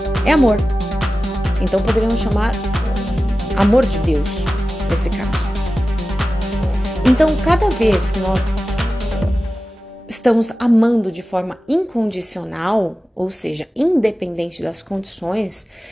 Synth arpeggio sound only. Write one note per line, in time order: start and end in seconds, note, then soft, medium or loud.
0.05 0.12 G3 medium
0.16 0.23 F3 medium
0.27 0.31 G3 loud
0.37 0.44 G3 medium
0.48 0.55 F3 medium
0.59 0.63 G3 loud
0.70 0.77 G3 medium
0.80 0.87 F3 medium
0.91 0.95 G3 loud
1.02 1.09 G3 medium
1.13 1.20 F3 medium
1.24 1.28 G3 loud
1.34 1.41 G3 medium
1.45 1.52 F3 medium
1.56 1.60 G3 loud
1.67 1.74 G3 medium
1.78 1.84 F3 medium
1.88 1.92 G3 loud
1.99 2.06 G3 medium
2.10 2.17 F3 medium
2.21 2.25 G3 loud
2.31 2.42 G3 loud
2.42 2.49 F3 medium
2.53 2.57 G3 loud
2.64 2.74 G3 loud
2.75 2.81 F3 medium
2.85 2.89 G3 loud
2.96 3.06 G3 loud
3.07 3.14 F3 medium
3.18 3.22 G3 loud
3.29 3.39 G3 loud
3.39 3.46 F3 medium
3.50 3.54 G3 loud
3.61 3.71 G3 loud
3.72 3.79 F3 medium
3.83 3.87 G3 loud
3.93 4.04 G3 loud
4.04 4.11 F3 medium
4.15 4.19 G3 loud
4.26 4.36 G3 loud
4.37 4.43 F3 medium
4.47 4.51 G3 loud
4.58 4.68 G3 loud
4.69 4.76 F3 medium
4.80 4.84 G3 loud
4.90 5.01 G3 loud
5.01 5.08 F3 medium
5.12 5.16 G3 loud
5.23 5.33 G3 loud
5.34 5.40 F3 medium
5.44 5.48 G3 loud
5.55 5.65 G3 loud
5.66 5.73 F3 medium
5.77 5.81 G3 loud
5.88 5.98 G3 loud
5.98 6.05 F3 medium
6.09 6.13 G3 loud
6.20 6.30 G3 loud
6.31 6.38 F3 medium
6.41 6.46 G3 loud
6.52 6.63 G3 loud
6.63 6.70 F3 medium
6.74 6.78 G3 loud
6.85 6.95 G3 loud
6.95 7.02 F3 medium
7.06 7.10 G3 loud
7.17 7.27 G3 loud
7.28 7.35 F3 medium
7.39 7.43 G3 loud
7.49 7.60 G3 loud
7.60 7.67 F3 medium
7.71 7.75 G3 loud
7.82 7.92 G3 loud
7.92 7.99 F3 medium
8.03 8.07 G3 loud
8.14 8.24 G3 loud
8.25 8.32 F3 medium
8.36 8.40 G3 loud
8.46 8.56 G3 loud
8.57 8.64 G3 loud
8.68 8.75 G3 loud
8.79 8.86 A#3 loud
8.90 9.00 G3 medium
9.00 9.07 G#3 medium
9.11 9.18 G3 loud
9.22 9.42 G3 loud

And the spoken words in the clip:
É amor. Então poderíamos chamar amor de Deus, nesse caso. Então, cada vez que nós estamos amando de forma incondicional, ou seja, independente das condições